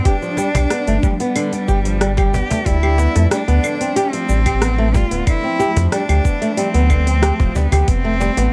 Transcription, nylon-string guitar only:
0.05 0.15 G4 medium
0.22 0.37 F3 medium
0.38 0.48 G3 loud
0.55 0.69 G4 medium
0.71 0.86 B3 medium
0.88 0.96 A3 medium
1.03 1.13 G3 loud
1.20 1.35 B3 loud
1.36 1.51 D3 medium
1.53 1.67 B3 medium
1.68 1.78 G4 loud
1.85 2.00 F3 medium
2.01 2.11 G3 loud
2.18 2.32 G4 medium
2.33 2.49 B3 medium
2.50 2.59 A3 medium
2.66 2.76 G3 loud
2.83 2.97 G4 medium
2.99 3.14 B3 medium
3.16 3.25 A3 loud
3.31 3.41 G3 loud
3.48 3.63 B3 loud
3.64 3.79 D3 medium
3.81 3.96 C4 medium
3.96 4.06 G4 loud
4.13 4.28 F3 medium
4.29 4.39 G3 loud
4.46 4.60 G4 medium
4.61 4.77 B3 medium
4.78 4.88 A3 loud
4.94 5.04 G3 loud
5.11 5.26 B3 medium
5.27 5.42 D3 medium
5.44 5.59 C4 medium
5.59 5.69 G4 loud
5.76 5.91 F3 medium
5.92 6.02 G3 loud
6.09 6.23 G4 medium
6.25 6.40 B3 medium
6.42 6.51 A3 loud
6.57 6.67 G3 loud
6.74 6.89 B3 loud
6.90 7.05 D3 medium
7.07 7.22 C4 medium
7.22 7.32 G4 loud
7.39 7.54 F3 medium
7.55 7.65 G3 loud
7.72 7.86 G4 medium
7.88 8.03 B3 medium
8.05 8.14 A3 loud
8.20 8.30 G3 loud
8.37 8.52 B3 loud

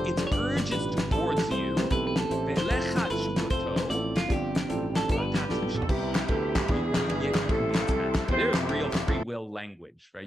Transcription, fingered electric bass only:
0.00 0.25 F1 medium
0.31 0.65 G1 medium
0.72 0.94 A1 medium
0.98 1.09 G#1 medium
1.11 1.45 A1 medium
1.51 1.85 C2 medium
1.91 2.25 B1 medium
2.30 2.53 A1 medium
2.57 2.69 E1 medium
2.71 3.05 F1 medium
3.10 3.44 G1 medium
3.50 3.84 F1 medium
3.90 4.12 A1 medium
4.16 4.28 F#1 medium
4.30 4.64 G1 medium
4.70 5.04 A1 medium
5.10 5.44 G1 loud
5.51 5.72 B1 medium
5.76 5.88 B1 medium
5.89 6.23 C2 loud
6.29 6.63 D2 loud
6.69 6.91 E2 medium
6.96 7.08 F2 loud
7.10 7.32 G1 medium
7.35 7.47 G#1 medium
7.50 7.83 A1 loud
7.89 8.23 C2 loud
8.29 8.51 E2 loud
8.54 8.66 F2 medium
8.68 8.90 D#1 medium
8.93 9.06 E1 medium
9.08 9.23 F1 loud

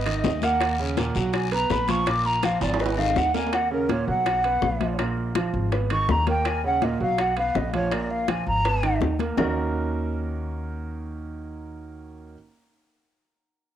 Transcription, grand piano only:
0.06 0.36 D#3 medium
0.06 0.36 D#4 medium
0.43 0.72 A#3 medium
0.43 0.73 A#4 medium
0.79 0.94 C#3 medium
0.79 0.94 C#4 medium
0.97 1.12 A#2 medium
0.97 1.12 A#3 medium
1.15 1.45 F#3 medium
1.15 1.45 F#4 medium
1.52 1.82 B3 medium
1.52 1.82 B4 medium
1.88 2.03 F3 medium
1.88 2.03 F4 medium
2.07 2.37 A#2 medium
2.07 2.37 A#3 medium
2.43 2.73 F3 medium
2.43 2.73 F4 medium
2.81 2.95 B3 medium
2.81 2.95 B4 medium
2.98 3.28 D#3 medium
2.98 3.28 D#4 medium
3.35 3.65 A#3 medium
3.35 3.65 A#4 medium
3.71 3.86 C#3 medium
3.71 3.86 C#4 medium
3.90 4.04 A#2 medium
3.90 4.05 A#3 medium
4.08 4.38 F#3 medium
4.08 4.38 F#4 medium
4.45 4.75 B3 medium
4.45 4.75 B4 medium
4.81 4.96 F3 medium
4.81 4.96 F4 medium
4.99 5.29 A#2 medium
4.99 5.30 A#3 medium
5.37 5.66 F3 medium
5.37 5.66 F4 medium
5.72 5.87 B3 medium
5.72 5.88 B4 medium
5.91 6.21 D#3 medium
5.91 6.21 D#4 medium
6.28 6.57 A#3 medium
6.28 6.57 A#4 medium
6.64 6.79 C#3 medium
6.64 6.79 C#4 medium
6.82 6.97 A#2 medium
6.82 6.97 A#3 medium
7.01 7.31 F#3 medium
7.01 7.31 F#4 medium
7.37 7.67 B3 medium
7.37 7.67 B4 medium
7.74 7.89 F3 medium
7.74 7.89 F4 medium
7.92 8.22 A#2 medium
7.92 8.22 A#3 medium
8.29 8.58 F3 medium
8.29 8.59 F4 medium
8.65 8.80 B3 soft
8.65 8.80 B4 soft
8.83 9.13 D#3 medium
8.83 9.13 D#4 medium
9.19 9.34 A#3 medium
9.19 9.35 A#4 medium
9.37 12.34 D#3 medium
9.37 12.34 A#3 medium
9.37 12.34 C#4 medium
9.37 12.34 D#4 medium
9.37 12.35 F#4 medium
9.37 12.35 A#4 medium

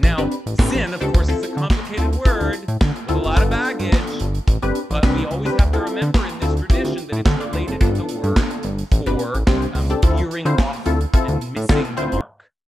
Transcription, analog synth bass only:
0.03 0.13 A1 loud
0.18 0.27 G1 medium
0.46 0.55 A1 medium
0.59 0.69 A2 loud
0.74 0.83 A1 medium
1.01 1.10 C#2 medium
1.15 1.34 D2 loud
1.57 1.66 D3 medium
1.98 2.17 D2 medium
2.40 2.49 D2 medium
2.68 2.77 A2 medium
2.81 2.91 D3 loud
3.09 3.19 D2 medium
3.24 3.33 F#1 medium
3.37 3.56 G1 loud
3.80 3.89 G2 medium
4.21 4.40 G1 medium
4.47 4.58 A1 medium
4.63 4.72 G1 medium
4.91 5.00 A1 medium
5.03 5.23 C2 medium
5.31 5.50 C#2 medium
5.59 5.78 D2 loud
6.01 6.10 D3 medium
6.42 6.61 D2 medium
6.84 6.93 D2 medium
7.12 7.21 A2 medium
7.26 7.36 D3 loud
7.53 7.63 D2 medium
7.67 7.77 F#1 medium
7.81 8.00 G1 loud
8.23 8.32 G2 medium
8.64 8.84 G1 medium
8.92 9.02 A1 loud
9.06 9.16 G1 medium
9.34 9.44 A1 medium
9.47 9.67 C2 medium
9.75 9.94 C#2 medium
10.03 10.22 D2 loud
10.45 10.54 D3 medium
10.86 11.06 D2 medium
11.28 11.38 D2 medium
11.56 11.66 A2 medium
11.70 11.80 D3 loud
11.98 12.08 D2 medium
12.12 12.21 F#1 medium

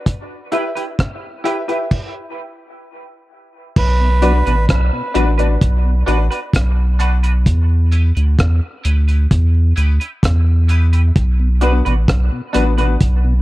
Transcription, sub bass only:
3.77 4.43 B1 loud
4.47 4.67 A1 medium
4.69 4.91 B1 loud
5.15 5.57 A1 medium
5.62 6.04 B1 loud
6.08 6.29 A1 medium
6.54 7.48 B1 medium
7.46 8.12 E2 medium
8.17 8.37 D2 medium
8.39 8.60 E2 loud
8.85 9.27 D2 medium
9.31 9.73 E2 loud
9.77 9.99 D2 medium
10.23 11.12 E2 loud
11.16 11.82 B1 loud
11.86 12.07 A1 medium
12.08 12.30 B1 loud
12.55 12.97 A1 medium
13.01 13.41 B1 loud

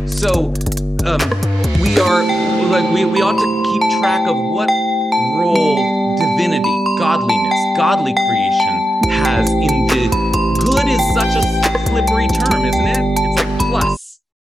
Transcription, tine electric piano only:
2.05 5.50 A3 medium
2.05 5.51 E4 medium
2.05 5.52 G4 medium
2.11 5.53 C5 medium
5.53 8.98 G3 medium
5.53 9.00 B3 medium
5.53 8.99 G4 medium
5.58 9.01 D5 medium
9.01 12.46 A3 medium
9.01 12.47 E4 medium
9.01 12.48 G4 medium
9.06 12.49 C5 medium
12.48 13.97 G3 medium
12.48 13.97 B3 medium
12.48 13.97 G4 medium
12.53 13.97 D5 medium

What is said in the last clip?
So um, we are like we we ought to keep track of what role divinity, godliness, godly creation has in the good is such a slippery term, isn't it? It's like plus